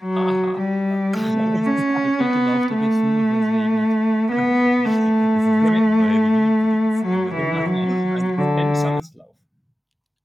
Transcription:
0.03 F#3
0.59 G3
1.14 A3
1.67 C#4
2.20 B3
2.74 A3
4.32 B3
4.86 A3
7.04 F#3
7.34 E3
7.66 F#3
8.38 D3

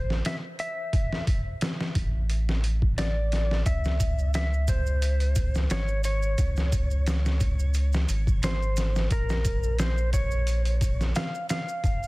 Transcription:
Already playing: A1 C5
0.10 snare
0.25 E5, snare, closed hi-hat
0.59 E5, closed hi-hat
0.93 kick, closed hi-hat
1.13 snare
1.27 kick, closed hi-hat
1.61 snare, closed hi-hat
1.81 snare
1.95 A1, kick, closed hi-hat
2.30 closed hi-hat
2.49 snare
2.64 closed hi-hat
2.82 kick
2.98 A1 D5, snare, closed hi-hat
3.32 snare, closed hi-hat
3.51 snare
3.66 C#2 E5, kick, closed hi-hat, maracas
3.85 snare, maracas
4.00 kick, closed hi-hat, maracas
4.19 maracas
4.34 E5, snare, closed hi-hat, maracas
4.53 maracas
4.68 C5, kick, closed hi-hat, maracas
4.86 maracas
5.02 closed hi-hat, maracas
5.20 closed hi-hat, maracas
5.36 kick, closed hi-hat, maracas
5.55 snare, maracas
5.70 G#1 C#5, snare, closed hi-hat, maracas
5.88 maracas
6.04 C#5, closed hi-hat, maracas
6.22 maracas
6.38 C#2, kick, closed hi-hat, maracas
6.56 snare, maracas
6.72 kick, closed hi-hat, maracas
6.91 maracas
7.07 snare, closed hi-hat, maracas
7.25 snare, maracas
7.41 kick, closed hi-hat, maracas
7.59 maracas
7.74 closed hi-hat, maracas
7.93 snare, maracas
8.09 G#1, closed hi-hat, maracas
8.27 kick, maracas
8.43 C5, snare, closed hi-hat, maracas
8.62 maracas
8.77 snare, closed hi-hat, maracas
8.96 snare, maracas
9.11 A#1 A#4, kick, closed hi-hat, maracas
9.29 snare, maracas
9.45 kick, closed hi-hat, maracas
9.63 maracas
9.79 C5, snare, closed hi-hat, maracas
9.98 maracas
10.13 C#5, kick, closed hi-hat, maracas
10.31 maracas
10.47 closed hi-hat, maracas
10.65 closed hi-hat, maracas
10.81 kick, closed hi-hat, maracas
11.01 snare, maracas
11.15 F5, snare, closed hi-hat, maracas
11.35 maracas
11.49 F5, snare, closed hi-hat, maracas
11.69 maracas
11.84 kick, closed hi-hat, maracas
12.03 maracas

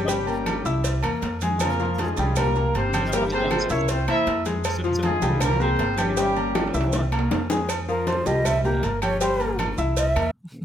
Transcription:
Already playing: G1 G3 C#4 G4
0.08 G3 G4 G5, cowbell, high conga, maracas
0.27 A#3 A#4 A#5, high conga, low agogo, maracas
0.46 cowbell, high conga, low agogo, claves, maracas
0.65 C2 E4 E5 E6, high conga, maracas
0.84 cowbell, high conga, low agogo, maracas
1.03 E2 A#3 A#4 A#5, cowbell, high conga, low agogo, claves, maracas
1.22 F2, cowbell, high conga, low timbale, low agogo, maracas
1.41 G#3 G#4 G#5, cowbell, high conga, maracas
1.60 A#3 F4 A#4, cowbell, high conga, low agogo, claves, maracas
1.79 F3 F4 F5, high conga, maracas
1.98 G#3 F4 G#4, cowbell, high conga, low agogo, maracas
2.17 C2 G3 G4 G5, high conga, low agogo, maracas
2.36 A#3 G4 A#4, cowbell, high conga, low conga, low agogo, claves, maracas
2.55 A#3 A#4 A#5, high conga, low conga, maracas
2.75 G1 C4 G4 C5, cowbell, high conga, low agogo, maracas
2.93 G4 G5 G6, cowbell, high conga, low agogo, claves, maracas
3.13 G3 A#3 G4 A#4 G5, cowbell, high conga, maracas
3.32 A#3 C4 G#4 A#4 C5 A#5, high conga, low agogo, maracas
3.51 cowbell, high conga, low agogo, claves, maracas
3.69 C2 C#4 E4 A#4 C#5 E5 E6, high conga, maracas
3.88 C4 G4 C5, cowbell, high conga, low agogo, maracas
4.07 E2 A#3 E4 A#4 C5 E5 A#5, cowbell, high conga, low agogo, claves, maracas
4.26 F2, cowbell, high conga, low timbale, low agogo, maracas
4.45 G#3 G#4 G#5, cowbell, high conga, maracas
4.64 cowbell, low agogo, claves, maracas
4.84 F3 F4 F5, maracas
5.03 G#3 F4 G#4, cowbell, high conga, low agogo, maracas
5.22 C2 G3 G4 G5, high conga, low agogo, maracas
5.41 A#3 G4 A#4, cowbell, high conga, low conga, low agogo, claves, maracas
5.60 A#3 C4 G#4 A#4 C5 A#5, high conga, maracas
5.79 G1, cowbell, high conga, low timbale, low agogo, maracas
5.98 G3 C#4 G4 G5 G6, cowbell, high conga, low agogo, claves, maracas
6.17 G3 G4 G5, cowbell, high conga, maracas
6.36 A#3 A#4 A#5, high conga, low agogo, maracas
6.55 cowbell, high bongo, high conga, high timbale, low agogo, claves, maracas
6.68 high timbale
6.74 C2 E4 E5 E6, high conga, maracas
6.81 high timbale
6.93 cowbell, low bongo, high conga, low timbale, low agogo, maracas
7.12 A#3 A#4 A#5, cowbell, high conga, low agogo, claves, maracas
7.19 low timbale
7.31 F2, cowbell, low bongo, low timbale, low agogo, maracas
7.50 G#3 G#4 G#5, cowbell, low bongo, high conga, maracas
7.57 low timbale
7.69 cowbell, high conga, low agogo, claves, maracas
7.88 F3 F4 A#4 F5, high conga, maracas
8.07 C5, cowbell, high conga, low agogo, maracas
8.26 C2 G3 G4 D#5 G5, high conga, low agogo, maracas
8.45 E5, cowbell, high conga, low conga, low agogo, claves, maracas
8.64 A#3 G4 A#4 A#5, high conga, low conga, maracas
8.83 G1 A#4, cowbell, high conga, low agogo, maracas
9.02 G4 C#5 G5 G6, cowbell, high conga, low agogo, claves, maracas
9.21 G3 G4 C5 G5, cowbell, high conga, maracas
9.39 A#3 A#4 A#5, high conga, low agogo, maracas
9.59 cowbell, high conga, low agogo, claves, maracas
9.78 C2 E4 E5 E6, high conga, maracas
9.97 E5, cowbell, high conga, low agogo, maracas
10.16 E2 A#3 A#4 A#5, cowbell, high conga, low agogo, claves, maracas

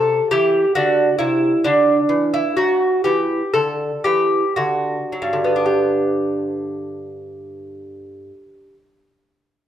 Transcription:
Already playing: C3 A4
0.31 E3 G4
0.75 D3 F#4
1.19 C3 E4
1.64 D3 D4
2.09 E3
2.34 E4
2.57 F#3 F#4
3.04 E3 G4
3.54 D3 A4
4.04 E3 G4
4.56 D3 F#4
5.12 F#3
5.22 G2
5.33 D3
5.44 B3
5.56 D4
5.66 G4

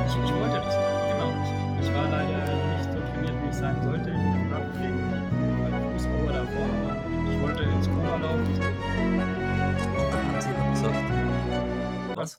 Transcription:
Already playing: B1 B2 D5 F#5
0.03 D3 B3 D4 B4 F#5 B5
0.24 D5
0.42 D5 F#5 D6
0.60 G1 G2 D3 B3 D5 G5 B5 D6
0.81 D4 B5
1.01 A3 D6
1.19 D3 B3 B4 G5 B5
1.41 D6
1.60 B5
1.78 F#1 F#2 C#3 B3 C#4 E4 C#5 E5 F#5 C#6
1.98 B5
2.17 F#4 F#5 C#6
2.36 C#3 E4 A#4 E5 F#5 A#5
2.57 E5
2.76 C#4 C#5 F#5
2.95 B1 B2 B3 D4 B4 D5 F#5
3.05 B2
3.13 B2 D5
3.19 B2
3.27 B2
3.35 B2 B4
3.42 B2
3.51 B2 D5
3.55 B2 F#4 F#5
3.66 B2
3.73 B2 B4
3.81 B2
3.89 B2
3.95 B2 G4 D5 G5
4.04 B2
4.13 F#1 F#2 F#3 A4 F#5 A5
4.34 A3 E4 F#4 C#5 E5
4.53 A2 F#3 C#4 F#4 A4 F#5
4.71 F#1 F#2 A3 F#4 C#5 F#5
4.92 F#3 A4 F#5
5.11 A2 A3 C#4 F#4 C#5 F#5
5.30 B1 B2 A3 D#4 A4 D#5
5.51 B3 F#4 B4
5.69 A2 A3 B3 C#4 A4 C#5 D#5 F#5
5.88 B1 B2 B3 D#4 F#4 B4 D#5
6.08 A3 A4 D#5
6.27 A2 B3 F#4 B4 F#5
6.47 E1 E2 G#3 G#4 E5 G#5
6.66 B3 D4 E4 B4 D5
6.84 G#2 G#3 B3 E4 G#4 E5
7.04 E1 E2 B3 E4 B4 E5
7.25 G#3 G#4 E5
7.43 G#2 B3 E4 B4 E5
7.62 F#1 F#2 D3 C#4 F#4 C#5 D5
7.82 F#3 D4 B4
8.02 F#2 D3 B3 F#4 B4 D5
8.20 F#1 F#2 A#3 F#4 A#4
8.40 F#3 A#4 C#5
8.59 F#2 A#3 C#4 F#4 A#4 C#5
8.78 F#1 F#2 F#3 A#4 C#5 A#5
8.98 A#3 E4 F#4 A#4 E5
9.16 F#2 F#3 C#4 F#4 A#4 C#5 F#5
9.35 F#1 F#2 A#3 F#4 A#4 F#5
9.56 F#3 A#4 C#5
9.74 F#2 A#3 C#4 F#4 A#4 C#5
9.93 C#2 C#3 G3 G4 C#5 E5 C#6
10.11 E3 E4 F#4 C#5 F#5
10.32 G2 G3 C#4 G4 E5 G5
10.51 C#2 C#3 E3 C#4 E4 C#5
10.71 G3 G4 E5
10.89 G2 E3 C#4 E4 C#5 E5
11.09 B1 B2 F#3 F#4 F#5
11.29 C#4 C#5
11.48 F#2 B3 D4 D5 F#5
11.68 F#3 D4 F#4 D5 F#5
11.98 G4
12.07 F#2 B3 B4 F#5

